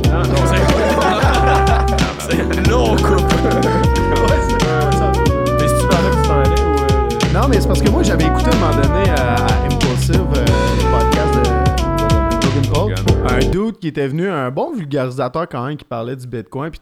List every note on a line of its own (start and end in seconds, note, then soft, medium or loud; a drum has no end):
0.03 0.66 C2 loud
0.03 0.60 E3 medium
0.03 0.60 G3 medium
0.03 0.60 B3 medium
0.03 0.61 D4 medium
0.03 0.13 F4 medium
0.03 kick loud
0.03 closed hi-hat medium
0.03 shaker medium
0.12 0.64 F#4 medium
0.24 closed hi-hat soft
0.24 high conga soft
0.24 shaker soft
0.36 0.61 E4 medium
0.36 closed hi-hat medium
0.36 low conga medium
0.36 shaker soft
0.57 1.03 D4 medium
0.57 closed hi-hat soft
0.57 shaker soft
0.68 1.31 D2 medium
0.68 1.77 E3 medium
0.68 1.78 G3 medium
0.68 1.78 B3 medium
0.68 1.78 D4 medium
0.68 0.78 G4 medium
0.68 snare loud
0.68 closed hi-hat medium
0.68 shaker medium
0.78 1.82 A4 medium
0.90 closed hi-hat soft
0.90 high conga medium
0.90 shaker soft
1.01 1.13 F#4 medium
1.01 closed hi-hat medium
1.01 low conga medium
1.01 shaker soft
1.22 2.17 G4 loud
1.22 kick medium
1.22 closed hi-hat soft
1.22 shaker soft
1.34 1.96 C2 medium
1.34 closed hi-hat medium
1.34 shaker medium
1.55 closed hi-hat medium
1.55 shaker soft
1.67 kick medium
1.67 closed hi-hat medium
1.67 shaker soft
1.87 closed hi-hat soft
1.87 high conga medium
1.87 shaker soft
1.98 2.62 D2 medium
1.98 snare loud
1.98 closed hi-hat loud
1.98 shaker soft
2.20 closed hi-hat soft
2.20 shaker soft
2.31 2.60 E3 medium
2.31 2.60 G3 medium
2.31 2.60 B3 medium
2.31 2.61 D4 medium
2.31 2.61 F#4 medium
2.31 closed hi-hat medium
2.31 low conga medium
2.31 shaker soft
2.53 closed hi-hat soft
2.53 shaker soft
2.64 3.27 C#2 loud
2.64 3.21 E3 medium
2.64 3.21 G3 medium
2.64 3.21 B3 medium
2.64 3.22 C#4 medium
2.64 3.22 G4 medium
2.64 kick loud
2.64 closed hi-hat medium
2.64 shaker medium
2.85 closed hi-hat soft
2.85 high conga soft
2.85 shaker soft
2.98 3.21 G#4 medium
2.98 closed hi-hat medium
2.98 low conga medium
2.98 shaker soft
3.18 3.66 G4 medium
3.18 closed hi-hat soft
3.18 shaker soft
3.29 3.92 B1 medium
3.29 3.93 E3 medium
3.29 3.94 G3 medium
3.29 3.95 B3 medium
3.29 3.95 C#4 medium
3.29 3.96 E4 medium
3.29 snare loud
3.29 closed hi-hat medium
3.29 shaker medium
3.51 closed hi-hat soft
3.51 high conga medium
3.51 shaker soft
3.63 3.86 A4 medium
3.63 closed hi-hat medium
3.63 low conga medium
3.63 shaker soft
3.84 4.64 A#4 medium
3.84 kick medium
3.84 closed hi-hat soft
3.84 shaker soft
3.94 4.58 F#1 medium
3.94 4.78 E3 medium
3.94 4.79 G3 medium
3.94 4.79 A#3 medium
3.94 4.80 C#4 medium
3.94 4.80 F#4 medium
3.94 closed hi-hat medium
3.94 shaker medium
4.16 closed hi-hat medium
4.16 shaker soft
4.28 kick medium
4.28 snare soft
4.28 closed hi-hat medium
4.28 shaker soft
4.49 closed hi-hat medium
4.49 high conga soft
4.49 shaker soft
4.60 5.23 C2 medium
4.60 4.86 F#4 medium
4.60 snare loud
4.60 closed hi-hat loud
4.60 shaker soft
4.80 closed hi-hat soft
4.80 shaker soft
4.84 5.18 G4 medium
4.91 5.20 E3 medium
4.91 5.21 G3 medium
4.91 5.21 A#3 medium
4.91 5.21 C#4 medium
4.91 5.22 F#4 medium
4.91 closed hi-hat medium
4.91 low conga medium
4.91 shaker soft
5.13 5.27 A#4 medium
5.13 closed hi-hat medium
5.13 shaker soft
5.24 5.88 B1 loud
5.24 5.82 C#3 medium
5.24 5.81 D3 medium
5.24 5.82 A3 medium
5.24 5.82 B3 medium
5.24 5.83 F#4 medium
5.24 kick loud
5.24 closed hi-hat medium
5.24 shaker medium
5.29 5.49 C#5 medium
5.46 5.82 D5 medium
5.46 closed hi-hat soft
5.46 high conga soft
5.46 shaker soft
5.58 closed hi-hat medium
5.58 low conga medium
5.58 shaker soft
5.79 6.16 B4 medium
5.79 closed hi-hat soft
5.79 shaker soft
5.89 6.53 C#2 medium
5.89 6.99 A3 medium
5.89 6.99 B3 medium
5.89 7.00 C#4 medium
5.89 6.99 D4 medium
5.89 6.00 G#4 medium
5.89 snare loud
5.89 closed hi-hat medium
5.89 shaker medium
5.99 7.04 B4 medium
6.12 6.29 A4 loud
6.12 closed hi-hat soft
6.12 high conga medium
6.12 shaker soft
6.23 7.56 G#4 medium
6.23 closed hi-hat medium
6.23 low conga medium
6.23 shaker soft
6.44 kick medium
6.44 closed hi-hat soft
6.44 shaker soft
6.56 7.18 D2 medium
6.56 closed hi-hat medium
6.56 shaker medium
6.76 closed hi-hat medium
6.76 shaker soft
6.88 kick loud
6.88 closed hi-hat medium
6.88 shaker soft
7.10 closed hi-hat medium
7.10 high conga soft
7.10 shaker soft
7.20 7.84 C2 medium
7.20 snare loud
7.20 closed hi-hat loud
7.20 shaker soft
7.41 closed hi-hat soft
7.41 shaker soft
7.52 7.81 D3 medium
7.52 7.82 A3 medium
7.52 7.82 B3 medium
7.52 7.82 C#4 medium
7.52 7.83 G#4 medium
7.52 closed hi-hat medium
7.52 low conga medium
7.52 shaker soft
7.74 closed hi-hat soft
7.74 shaker soft
7.84 8.49 B1 loud
7.84 8.41 D3 medium
7.84 8.42 A3 medium
7.84 8.42 B3 medium
7.84 8.43 C#4 medium
7.84 8.43 E4 medium
7.84 kick loud
7.84 closed hi-hat medium
7.84 shaker medium
8.07 closed hi-hat soft
8.07 high conga soft
8.07 shaker soft
8.19 8.40 F#4 medium
8.19 closed hi-hat medium
8.19 low conga soft
8.19 shaker soft
8.39 8.89 E4 medium
8.39 closed hi-hat soft
8.39 shaker soft
8.49 9.14 G#1 medium
8.49 9.59 D3 medium
8.49 9.60 A3 medium
8.49 9.60 B3 medium
8.49 9.60 C#4 medium
8.49 9.60 F#4 medium
8.49 closed hi-hat medium
8.49 shaker medium
8.53 snare loud
8.72 closed hi-hat soft
8.72 high conga medium
8.72 shaker soft
8.83 kick medium
8.83 closed hi-hat medium
8.83 low conga medium
8.83 shaker soft
8.87 9.06 D4 medium
9.05 10.00 B3 medium
9.05 kick medium
9.05 closed hi-hat soft
9.05 shaker soft
9.16 9.79 F#1 medium
9.16 closed hi-hat medium
9.16 shaker medium
9.36 closed hi-hat medium
9.36 shaker soft
9.48 kick medium
9.48 snare soft
9.48 closed hi-hat medium
9.48 shaker soft
9.69 closed hi-hat medium
9.69 high conga soft
9.69 shaker soft
9.81 10.44 C2 medium
9.81 snare loud
9.81 closed hi-hat medium
9.81 shaker soft
10.02 closed hi-hat soft
10.02 shaker soft
10.12 10.42 D3 medium
10.12 10.42 A3 medium
10.12 10.42 B3 medium
10.12 10.43 C#4 medium
10.12 10.43 A4 medium
10.12 kick medium
10.12 closed hi-hat medium
10.12 low conga medium
10.12 shaker soft
10.34 closed hi-hat soft
10.34 shaker soft
10.45 11.09 B1 loud
10.45 11.02 D3 medium
10.45 11.03 A3 medium
10.45 11.03 B3 medium
10.45 11.04 C#4 medium
10.45 11.04 F#4 medium
10.45 kick loud
10.45 closed hi-hat loud
10.45 crash loud
10.45 shaker medium
10.51 10.75 B4 medium
10.67 closed hi-hat soft
10.67 high conga soft
10.67 shaker soft
10.77 10.83 B4 medium
10.77 closed hi-hat medium
10.77 shaker soft
10.82 11.13 A4 medium
11.00 closed hi-hat soft
11.00 shaker soft
11.10 11.75 C#2 medium
11.10 12.20 A3 medium
11.10 12.21 B3 medium
11.10 12.21 C#4 medium
11.10 12.20 D4 medium
11.10 12.22 F#4 medium
11.10 snare loud
11.10 closed hi-hat medium
11.10 shaker medium
11.15 11.48 G#4 loud
11.33 closed hi-hat soft
11.33 high conga medium
11.33 shaker soft
11.45 11.81 F#4 medium
11.45 closed hi-hat medium
11.45 low conga medium
11.45 shaker soft
11.66 kick medium
11.66 closed hi-hat soft
11.66 shaker soft
11.77 12.40 F#1 medium
11.77 12.76 E4 medium
11.77 closed hi-hat medium
11.77 shaker medium
11.97 closed hi-hat soft
11.97 shaker soft
12.09 kick medium
12.09 closed hi-hat medium
12.09 shaker soft
12.30 closed hi-hat medium
12.30 high conga medium
12.30 shaker soft
12.42 13.05 G#1 medium
12.42 snare loud
12.42 closed hi-hat loud
12.42 shaker soft
12.63 closed hi-hat soft
12.63 shaker soft
12.75 closed hi-hat medium
12.75 low conga medium
12.75 shaker soft
12.96 closed hi-hat soft
12.96 shaker soft
13.06 13.53 G1 loud
13.06 13.53 F3 medium
13.06 13.53 A3 medium
13.06 13.53 A#3 medium
13.06 13.53 D4 medium
13.06 13.53 G4 loud
13.06 kick loud
13.06 closed hi-hat loud
13.06 shaker medium
13.29 closed hi-hat soft
13.29 high conga soft
13.29 shaker soft
13.40 closed hi-hat medium
13.40 shaker soft